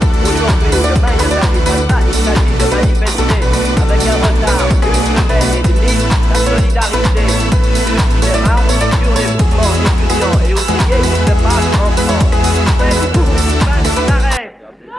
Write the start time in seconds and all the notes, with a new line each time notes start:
Already playing: A4 F#5 D6
0.02 D2 A3 D4 F#4 A4 F#6, kick, closed hi-hat, tambourine
0.14 closed hi-hat
0.25 open hi-hat, tambourine
0.37 closed hi-hat, tambourine
0.49 kick, clap, closed hi-hat, tambourine
0.60 closed hi-hat
0.72 D2 A3 D4 E4 F#4 B4, open hi-hat, tambourine
0.84 D2 A3 D4 E4 F#4 D5, closed hi-hat, tambourine
0.96 kick, closed hi-hat, tambourine
1.07 D2 A3 D4 E4 F#4 A4, cross-stick, closed hi-hat, tambourine
1.19 D2 A3 D4 E4 F#4 B4, clap, open hi-hat, tambourine
1.31 D2 A3 D4 E4 F#4 D5, closed hi-hat, tambourine
1.42 D2 A3 E4 B4, kick, clap, closed hi-hat, tambourine
1.54 closed hi-hat, tambourine
1.66 D2 A3 D4 E4 F#4 B4, open hi-hat, tambourine
1.78 closed hi-hat, tambourine
1.89 B1 A3 B3 D4 F#4 A4 B5 D6, kick, closed hi-hat, tambourine
2.01 closed hi-hat
2.13 open hi-hat, tambourine
2.24 closed hi-hat, tambourine
2.36 kick, clap, closed hi-hat, tambourine
2.48 closed hi-hat
2.60 B1 A3 B3 D4 F#4 A4, cross-stick, open hi-hat, tambourine
2.71 B1 A3 B3 D4 F#4 B4, closed hi-hat, tambourine
2.83 kick, closed hi-hat, tambourine
2.95 closed hi-hat, tambourine
3.06 clap, open hi-hat, tambourine
3.18 B1 A3 B3 D4 F#4 A4, closed hi-hat, tambourine
3.30 kick, clap, closed hi-hat, tambourine
3.42 B1 A3 B3 D4 F#4 B4, closed hi-hat, tambourine
3.53 cross-stick, open hi-hat, tambourine
3.65 closed hi-hat, tambourine
3.77 B1 A3 B3 D4 F#4 A4, kick, closed hi-hat, tambourine
3.89 closed hi-hat
4.00 open hi-hat, tambourine
4.12 closed hi-hat, tambourine
4.24 kick, clap, closed hi-hat, tambourine
4.35 closed hi-hat
4.47 B1 A3 B3 D4 F#4 B4, open hi-hat, tambourine
4.59 B1 A3 B3 D4 F#4 C#5, closed hi-hat, tambourine
4.71 kick, closed hi-hat, tambourine
4.82 B1 A3 B3 D4 F#4 G#4, cross-stick, closed hi-hat, tambourine
4.94 open hi-hat, tambourine
5.06 closed hi-hat, tambourine
5.17 kick, clap, closed hi-hat, tambourine
5.29 B1 A3 B3 D4 F#4 B4, closed hi-hat, tambourine
5.41 B1 A3 B3 D4 F#4 B4, open hi-hat, tambourine
5.53 closed hi-hat, tambourine
5.64 A1 A3 B3 E4 A4 B4 E5 E6, kick, closed hi-hat, tambourine
5.76 closed hi-hat
5.88 open hi-hat, tambourine
5.99 closed hi-hat, tambourine
6.11 kick, clap, closed hi-hat, tambourine
6.23 closed hi-hat
6.35 A1 A3 B3 E4 A4 B4, cross-stick, open hi-hat, tambourine
6.46 A1 A3 B3 E4 A4 C#5, closed hi-hat, tambourine
6.58 kick, closed hi-hat, tambourine
6.70 closed hi-hat, tambourine
6.81 clap, open hi-hat, tambourine
6.93 A1 A3 B3 E4 A4 B4, closed hi-hat, tambourine
7.05 kick, clap, closed hi-hat, tambourine
7.17 A1 A3 B3 E4 A4 C#5, closed hi-hat, tambourine
7.28 cross-stick, open hi-hat, tambourine
7.40 closed hi-hat, tambourine
7.52 A1 A3 B3 E4 A4 B4, kick, closed hi-hat, tambourine
7.64 closed hi-hat, tambourine
7.75 open hi-hat, tambourine
7.87 closed hi-hat, tambourine
7.99 kick, clap, closed hi-hat, tambourine
8.10 closed hi-hat, tambourine
8.22 A1 A3 B3 E4 A4 C#5, open hi-hat, tambourine
8.34 A1 A3 B3 E4 A4 D5, closed hi-hat, tambourine
8.46 kick, closed hi-hat, tambourine
8.57 A1 A3 B3 E4 A4 B4, cross-stick, closed hi-hat, tambourine
8.69 A1 A3 B3 E4 A4 C#5, open hi-hat, tambourine
8.81 A1 A3 B3 E4 A4 D5, closed hi-hat, tambourine
8.92 A1 A3 B3 E4 A4 C#5, kick, clap, closed hi-hat, tambourine
9.04 closed hi-hat, tambourine
9.16 A2 A3 B3 E4 A4 C#5, open hi-hat, tambourine
9.28 closed hi-hat, tambourine
9.39 E2 G#3 B3 E4 F#4 G#4 F#5, kick, closed hi-hat, ride, tambourine
9.51 closed hi-hat
9.63 open hi-hat, tambourine
9.74 closed hi-hat, tambourine
9.86 kick, clap, closed hi-hat, ride, tambourine
9.98 closed hi-hat
10.10 E2 G#3 B3 E4 F#4 G#4, cross-stick, open hi-hat, tambourine
10.21 E2 G#3 B3 E4 F#4 B4, closed hi-hat, tambourine
10.33 kick, closed hi-hat, ride, tambourine
10.45 closed hi-hat, tambourine
10.56 clap, open hi-hat, tambourine
10.68 E2 G#3 B3 E4 F#4 G#4, closed hi-hat, tambourine
10.80 kick, clap, closed hi-hat, ride, tambourine
10.92 E2 G#3 B3 E4 F#4 B4, closed hi-hat, tambourine
11.03 cross-stick, open hi-hat, tambourine
11.15 closed hi-hat, tambourine
11.27 E2 G#3 B3 F#4 G#4, kick, closed hi-hat, ride, tambourine
11.39 closed hi-hat
11.50 open hi-hat, tambourine
11.62 closed hi-hat, tambourine
11.74 kick, clap, closed hi-hat, ride, tambourine
11.85 closed hi-hat
11.97 E2 G#3 B3 E4 F#4 B4, open hi-hat, tambourine
12.09 E2 G#3 B3 E4 F#4 C#5, closed hi-hat, tambourine
12.21 kick, closed hi-hat, ride, tambourine
12.32 E2 G#3 B3 E4 F#4 G#4, cross-stick, closed hi-hat, tambourine
12.44 open hi-hat, tambourine
12.56 closed hi-hat, tambourine
12.67 kick, clap, closed hi-hat, ride, tambourine
12.79 E2 G#3 B3 E4 F#4 B4, closed hi-hat, tambourine
12.91 E2 G#3 B3 E4 F#4 B4, open hi-hat, tambourine
13.03 closed hi-hat, tambourine
13.14 D2 A3 D4 E4 F#4 A4 D6, kick, closed hi-hat, ride, tambourine
13.26 closed hi-hat
13.38 open hi-hat, tambourine
13.49 closed hi-hat, tambourine
13.61 kick, clap, closed hi-hat, ride, tambourine
13.73 closed hi-hat
13.85 D2 A3 D4 E4 F#4 A4, cross-stick, open hi-hat, tambourine
13.96 D2 A3 D4 E4 F#4 B4, closed hi-hat, tambourine
14.08 kick, closed hi-hat, ride, tambourine
14.20 closed hi-hat, tambourine
14.31 clap, open hi-hat, tambourine